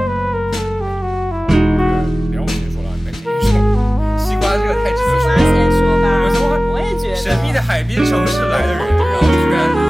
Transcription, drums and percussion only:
0.52 brush sweep soft
0.52 snare soft
0.52 hi-hat pedal soft
1.50 brush sweep soft
1.50 snare soft
2.47 brush sweep soft
2.47 snare soft
2.47 hi-hat pedal medium
3.13 snare soft
3.45 brush sweep soft
3.45 snare soft
4.41 brush sweep soft
4.41 snare soft
4.41 hi-hat pedal medium
5.37 brush sweep soft
5.37 snare soft
6.34 brush sweep soft
6.34 snare soft
6.34 hi-hat pedal medium
7.30 brush sweep soft
7.30 snare soft
8.26 brush sweep soft
8.26 snare soft
8.26 hi-hat pedal medium
9.22 brush sweep soft
9.22 snare soft

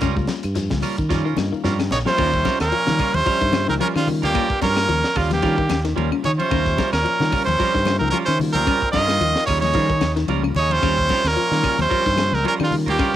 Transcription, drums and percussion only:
0.01 kick medium
0.01 closed hi-hat medium
0.01 high conga soft
0.01 claves medium
0.01 shekere medium
0.17 kick medium
0.17 shekere soft
0.27 snare medium
0.27 closed hi-hat medium
0.27 high conga medium
0.27 shekere medium
0.43 closed hi-hat medium
0.43 claves medium
0.43 shekere soft
0.55 snare soft
0.55 closed hi-hat medium
0.55 high conga soft
0.55 shekere medium
0.70 kick medium
0.70 snare medium
0.70 high conga medium
0.70 shekere soft
0.82 open hi-hat medium
0.82 high conga medium
0.82 low conga medium
0.82 claves medium
0.82 shekere medium
0.98 kick medium
0.98 closed hi-hat medium
0.98 shekere soft
1.11 kick medium
1.11 snare soft
1.11 shekere medium
1.26 shekere soft
1.37 snare medium
1.37 high conga loud
1.37 claves medium
1.37 shekere medium
1.53 shekere soft
1.64 snare medium
1.64 shekere medium
1.79 snare medium
1.79 high conga medium
1.79 claves medium
1.79 shekere soft
1.91 snare medium
1.91 low conga medium
1.91 shekere medium
2.06 snare medium
2.06 high conga medium
2.06 shekere soft
2.18 kick medium
2.18 crash medium
2.18 claves medium
2.34 kick medium
2.45 kick medium
2.45 snare medium
2.45 ride bell soft
2.45 high conga loud
2.60 snare medium
2.60 ride bell soft
2.60 claves medium
2.72 ride bell medium
2.87 snare medium
2.87 high conga medium
2.87 low conga medium
2.99 kick medium
2.99 open hi-hat medium
2.99 low conga medium
2.99 claves medium
3.14 ride bell soft
3.14 high conga medium
3.26 kick medium
3.26 ride bell medium
3.42 kick medium
3.53 snare medium
3.53 ride bell medium
3.53 high conga loud
3.53 claves medium
3.68 snare soft
3.68 high conga medium
3.81 ride bell medium
3.81 high conga medium
3.95 high conga medium
3.95 claves medium
4.07 open hi-hat medium
4.07 low conga medium
4.23 ride bell medium
4.35 kick loud
4.35 snare soft
4.35 ride bell medium
4.35 claves medium
4.50 kick medium
4.62 kick medium
4.62 snare medium
4.62 ride bell medium
4.62 high conga loud
4.76 snare medium
4.76 claves medium
4.89 ride bell medium
5.04 snare medium
5.15 kick medium
5.15 snare soft
5.15 open hi-hat medium
5.15 low conga medium
5.15 claves medium
5.30 snare soft
5.30 ride bell medium
5.30 high conga medium
5.42 kick medium
5.42 snare soft
5.42 ride bell medium
5.58 kick medium
5.69 snare medium
5.69 ride bell medium
5.69 high conga loud
5.69 claves medium
5.85 snare soft
5.85 ride bell medium
5.97 ride bell medium
5.97 high conga medium
6.12 claves medium
6.24 ride bell medium
6.24 low conga medium
6.40 ride bell medium
6.40 high conga medium
6.51 kick medium
6.51 ride bell soft
6.51 claves medium
6.66 kick medium
6.66 snare soft
6.78 kick medium
6.78 snare medium
6.78 ride bell medium
6.78 high conga loud
6.93 snare medium
6.93 ride bell medium
6.93 claves medium
7.06 ride bell medium
7.20 snare medium
7.20 low conga medium
7.32 kick medium
7.32 snare soft
7.32 open hi-hat medium
7.32 low conga medium
7.32 claves medium
7.47 ride bell soft
7.47 high conga medium
7.60 kick medium
7.60 snare soft
7.60 ride bell medium
7.75 kick medium
7.75 snare soft
7.86 snare medium
7.86 ride bell medium
7.86 high conga loud
7.86 claves medium
8.00 high conga medium
8.12 ride bell medium
8.12 high conga medium
8.28 claves medium
8.39 open hi-hat medium
8.39 low conga medium
8.54 ride bell medium
8.54 high conga medium
8.67 kick medium
8.67 ride bell medium
8.67 claves medium
8.82 kick medium
8.93 kick medium
8.93 snare medium
8.93 ride bell medium
8.93 high conga medium
9.08 snare medium
9.08 claves medium
9.21 ride bell medium
9.36 snare medium
9.47 kick medium
9.47 open hi-hat medium
9.47 low conga medium
9.47 claves medium
9.62 snare soft
9.62 ride bell medium
9.62 high conga medium
9.73 kick medium
9.73 snare soft
9.73 ride bell medium
9.90 kick medium
10.01 snare medium
10.01 ride bell medium
10.01 high conga loud
10.01 claves medium
10.16 snare soft
10.16 ride bell medium
10.28 ride bell medium
10.28 high conga medium
10.43 high conga medium
10.43 claves medium
10.55 ride bell medium
10.55 low conga medium
10.70 ride bell medium
10.70 high conga medium
10.83 kick medium
10.83 snare soft
10.83 ride bell medium
10.83 claves medium
10.98 kick medium
11.09 kick medium
11.09 snare medium
11.09 ride bell medium
11.09 high conga loud
11.25 snare medium
11.25 ride bell medium
11.25 claves medium
11.37 ride bell medium
11.52 snare medium
11.63 kick medium
11.63 snare soft
11.63 open hi-hat medium
11.63 low conga medium
11.63 claves medium
11.78 snare soft
11.78 ride bell medium
11.78 high conga medium
11.91 kick medium
11.91 ride bell medium
12.06 kick medium
12.06 snare soft
12.18 snare medium
12.18 ride bell medium
12.18 high conga loud
12.18 claves medium
12.32 snare soft
12.32 high conga medium
12.45 ride bell soft
12.45 high conga medium
12.59 high conga medium
12.59 claves medium
12.71 open hi-hat medium
12.71 low conga medium
12.88 ride bell medium
12.99 kick medium
12.99 snare soft
12.99 ride bell medium
12.99 claves medium

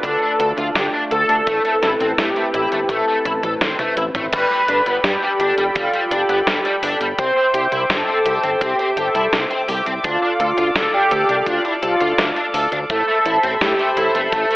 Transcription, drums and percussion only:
0.03 kick loud
0.03 closed hi-hat medium
0.40 closed hi-hat medium
0.58 closed hi-hat soft
0.75 snare loud
0.75 closed hi-hat medium
1.11 closed hi-hat medium
1.29 closed hi-hat soft
1.47 kick loud
1.47 closed hi-hat medium
1.65 closed hi-hat soft
1.83 snare medium
1.83 closed hi-hat medium
2.00 closed hi-hat soft
2.18 snare loud
2.18 closed hi-hat medium
2.36 closed hi-hat soft
2.54 closed hi-hat medium
2.72 closed hi-hat medium
2.89 kick loud
2.89 closed hi-hat medium
3.25 kick medium
3.25 closed hi-hat medium
3.25 high tom medium
3.43 closed hi-hat medium
3.43 high tom medium
3.61 snare loud
3.61 closed hi-hat medium
3.61 mid tom medium
3.79 closed hi-hat soft
3.79 mid tom medium
3.97 closed hi-hat medium
4.15 closed hi-hat medium
4.15 mid tom medium
4.33 kick loud
4.33 closed hi-hat medium
4.33 crash loud
4.68 closed hi-hat medium
4.86 closed hi-hat medium
5.04 snare loud
5.04 closed hi-hat medium
5.40 closed hi-hat medium
5.58 closed hi-hat medium
5.76 kick loud
5.76 closed hi-hat medium
5.93 closed hi-hat soft
6.11 closed hi-hat medium
6.29 closed hi-hat medium
6.47 snare loud
6.47 closed hi-hat medium
6.65 closed hi-hat soft
6.83 open hi-hat medium
7.01 closed hi-hat medium
7.19 kick loud
7.19 closed hi-hat medium
7.54 closed hi-hat medium
7.72 closed hi-hat medium
7.90 snare loud
7.90 closed hi-hat medium
8.26 closed hi-hat medium
8.43 closed hi-hat medium
8.61 kick loud
8.61 closed hi-hat medium
8.79 closed hi-hat soft
8.97 closed hi-hat medium
9.15 closed hi-hat medium
9.33 snare loud
9.33 closed hi-hat medium
9.51 closed hi-hat soft
9.69 open hi-hat medium
9.86 closed hi-hat medium
10.04 kick loud
10.04 closed hi-hat medium
10.40 closed hi-hat medium
10.58 closed hi-hat medium
10.76 snare loud
10.76 closed hi-hat medium
11.11 closed hi-hat medium
11.29 closed hi-hat medium
11.46 kick loud
11.46 closed hi-hat medium
11.65 closed hi-hat soft
11.83 closed hi-hat medium
12.01 closed hi-hat medium
12.18 snare loud
12.18 closed hi-hat medium
12.36 closed hi-hat soft
12.54 open hi-hat medium
12.72 closed hi-hat medium
12.90 kick loud
12.90 closed hi-hat medium
13.26 closed hi-hat medium
13.43 closed hi-hat medium
13.61 snare loud
13.61 closed hi-hat medium
13.79 closed hi-hat soft
13.97 closed hi-hat medium
14.15 closed hi-hat medium
14.32 kick loud
14.32 closed hi-hat medium
14.51 closed hi-hat soft

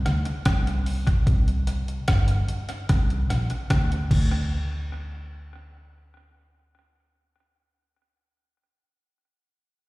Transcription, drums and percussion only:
0.06 cross-stick medium
0.06 closed hi-hat medium
0.25 closed hi-hat medium
0.45 kick loud
0.45 cross-stick loud
0.45 closed hi-hat medium
0.67 closed hi-hat medium
0.86 open hi-hat medium
1.07 kick medium
1.07 closed hi-hat medium
1.27 kick loud
1.27 closed hi-hat medium
1.48 closed hi-hat soft
1.67 closed hi-hat medium
1.88 closed hi-hat soft
2.08 kick medium
2.08 cross-stick medium
2.08 closed hi-hat medium
2.28 closed hi-hat medium
2.48 closed hi-hat medium
2.69 closed hi-hat medium
2.89 kick loud
2.89 cross-stick medium
2.89 closed hi-hat medium
3.10 closed hi-hat soft
3.30 cross-stick medium
3.30 closed hi-hat medium
3.50 closed hi-hat medium
3.70 kick medium
3.70 cross-stick medium
3.70 closed hi-hat medium
3.92 closed hi-hat medium
4.11 kick medium
4.11 crash medium

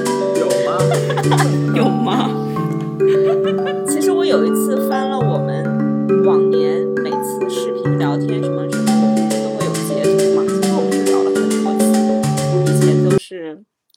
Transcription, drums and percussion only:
0.06 maracas medium
0.35 maracas medium
0.50 maracas medium
0.79 maracas medium
0.94 maracas medium
1.23 maracas medium
1.38 maracas medium
8.72 maracas soft
8.87 maracas medium
9.17 maracas soft
9.31 maracas medium
9.60 maracas medium
9.75 maracas medium
10.04 maracas medium
10.19 maracas medium
10.49 maracas soft
10.63 maracas medium
10.92 maracas medium
11.06 maracas medium
11.35 maracas medium
11.51 maracas medium
11.80 maracas medium
11.94 maracas medium
12.23 maracas medium
12.37 maracas medium
12.66 maracas medium
12.81 maracas medium
13.10 maracas medium

